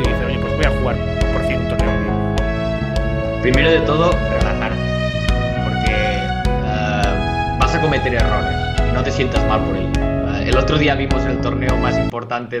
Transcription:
0.04 E1 E3 G#3 D#4 C#5, kick
0.11 E4
0.47 F#1
0.63 G#3 E4 C#5, kick
0.91 E1 E5
1.21 E1 G#3 E4 C#5, kick
1.79 E1 G#3 E4 C5 G#5, kick
1.87 C#5
2.08 G#1 F#5
2.36 A1 A2 A3 E4 C#5 E5, kick
2.81 C#2
2.96 A3 E4 C#5, kick
3.24 A1
3.53 A3 E4 B4 C#5, kick
3.83 A1 C#5
4.12 C#2 A3 E4 C#5, kick
4.40 B1 B2 B3 F#4 D#5, kick
4.70 B1 D#5
5.14 A1
5.28 B3 F#4 D#5, kick
5.57 B1 F#5
5.86 B1 B3 F#4 C#5, kick
6.44 C#2 B3 F#4 B4, kick
6.74 D#2
7.03 E1 E3 B3 G#4 E5 G#5, kick
7.47 G#1
7.61 B3 G#4 D#5 G#5, kick
7.69 E5
7.91 E1
8.19 B3 G#4 E5 F#5, kick
8.49 E1
8.76 G#1 B3 G#4 E5, kick
9.06 F#1 C#5
9.35 E1 E3 C#4 G#4 E5, kick
9.80 F#1
9.94 C#4 G#4 D#5, kick
10.02 E5
10.23 E1
10.52 E1 C#4 G#4 D#5, kick
11.10 E1 C#4 G#4 E5, kick
11.39 G#1
11.68 A1 A2 C#4 A4 E5, kick

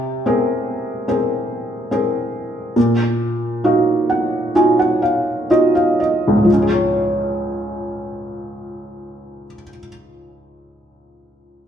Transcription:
Already playing: C3
0.26 C4 G#4 A#4
1.08 C4 G#4 A#4
1.91 C4 G#4 A#4
2.76 A#2
3.64 D#4 F#4 F5
4.10 F#5
4.55 D#4 F4 F#4 G#5
4.79 F#5
5.02 F5
5.50 D#4 F4 F#4 D#5
5.75 F5
6.00 D#5
6.28 C#2
6.36 G#2
6.45 F3
6.53 C#4
6.62 G#4
6.71 C#5

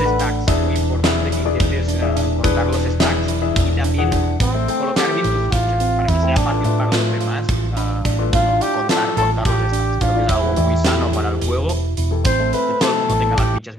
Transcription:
Already playing: A1 D4 B4
0.05 A3 A4 D5 F#5
0.19 D4, closed hi-hat
0.47 E1 E3 D4 G#4 E5, kick, closed hi-hat
0.76 closed hi-hat
1.03 E3 D4 E4 G#4 E5, snare, closed hi-hat
1.32 E4, closed hi-hat
1.45 E3 D4 G#4 D5
1.60 E1, kick, closed hi-hat
1.88 D4, closed hi-hat
2.02 E3 D4 G#4 E5
2.16 D4, closed hi-hat
2.43 E1 E3 D4 G#4 B4, kick, closed hi-hat
2.73 snare, closed hi-hat
3.00 E3 D4 E4 G#4 E5, snare, closed hi-hat
3.28 E4, closed hi-hat
3.42 E3 D4 G#4 E5
3.56 E1, kick, closed hi-hat
3.84 D4, closed hi-hat
3.98 E3 D4 G#4 F#5
4.12 D4, kick, closed hi-hat
4.40 A1 C4, kick, closed hi-hat
4.54 A3 A4 C5 E5
4.68 A3 A4 C5 G5, closed hi-hat
4.96 A3 E4 G4 A4 C5 E5, snare, closed hi-hat
5.24 A1 E4, closed hi-hat
5.52 A1 F4, kick, closed hi-hat
5.80 C4, closed hi-hat
6.08 E2 C4 E4, kick, closed hi-hat
6.22 A3 A4 C5 G5
6.36 A1 D4, kick, closed hi-hat
6.51 A3 F4 B4 D5
6.64 A2 A3 F4 B4 E5, closed hi-hat
6.92 A3 F4 B4 E5, snare, closed hi-hat
7.20 F4, closed hi-hat
7.49 A1, kick, closed hi-hat
7.77 D4 B5, closed hi-hat
8.05 A1 D4 D5, kick, closed hi-hat
8.19 A3 F4 B4 D5
8.33 A1 D4 F4, kick, closed hi-hat
8.47 E4 F4 D5
8.60 E4 F4 G4 D5, closed hi-hat
8.88 E4 F4 A4 D5, snare, closed hi-hat
9.17 A1 F4 A4, closed hi-hat
9.45 A1 G4, kick, closed hi-hat
9.72 D4, closed hi-hat
10.01 A1 D4 F4, kick, closed hi-hat
10.15 E4 F4 D5
10.29 E1 E4, kick, closed hi-hat
10.42 E3 E4 G4 B4
10.56 E2 E3 E4 G4 D5, closed hi-hat
10.85 E3 E4 G4 A4, snare, closed hi-hat
11.13 G4, closed hi-hat
11.42 E1, closed hi-hat
11.69 E4, closed hi-hat
11.97 E1 E4, closed hi-hat
12.11 E3 E4 G4 A4
12.25 A1 C4 C5, kick, closed hi-hat
12.39 A3 A4 C5 E5
12.53 A3 A4 B4 C5 E5, closed hi-hat
12.81 A3 E4 A4 C5 E5, snare, closed hi-hat
13.09 A1 E4, closed hi-hat
13.38 A1 G4, kick, closed hi-hat

